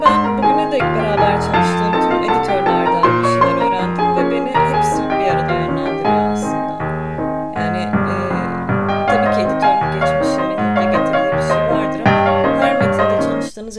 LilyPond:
<<
  \new Staff \with { instrumentName = "Grand piano" } { \time 2/4 \key aes \major \tempo 4 = 80 <c'' c'''>16 <bes' bes''>16 <aes' aes''>8 <f' f''>16 <g' g''>16 <aes' aes''>8 | <a' f'' a''>8 <a' a''>16 <f' f''>16 <a' a''>16 <g' g''>16 <a' a''>16 <bes' bes''>16 | <c'' c'''>16 <des'' des'''>16 <c'' c'''>16 <bes' bes''>8 <aes' aes''>8. | <bes' bes''>16 <aes' aes''>8 <g' ees'' g''>8 <f' f''>8 <g' g''>16 |
<aes' ees'' aes''>2~ | <aes' ees'' aes''>4. r16 <ees'' g''>16 | <des'' f''>16 <c'' ees''>8 <f'' aes''>8 <des'' f''>8 <c'' ees''>16~ | <c'' ees''>16 <des'' f''>16 <c'' ees''>16 <des'' f''>8 <c'' ees''>8. |
<ees'' g''>16 <des'' f''>16 <c'' ees''>16 <des'' f''>8 <c'' ees''>8. | }
  \new Staff \with { instrumentName = "Grand piano" } { \clef bass \time 2/4 \key aes \major aes,8 <ees c' ees'>8 ees,8 <fes,, fes,>8 | f,8 <f c' ees'>8 c,8 <f c' ees'>8 | bes,8 <f bes des'>8 f,8 <f bes des'>8 | ees,8 <ees c' ees'>8 ees,8 <ees des' ees'>8 |
aes,8 <ees c' ees'>8 ees,8 <ees c' ees'>8 | aes,8 <g,, g,>8 <f,, f,>8 <g,, g,>8 | aes,8 <ees c' ees'>8 ees,8 <ees c' ees'>8 | aes,8 <ees c' ees'>8 ees,8 <ees c' ees'>8 |
g,8 <ees bes des'>8 g,8 <ees bes des'>8 | }
>>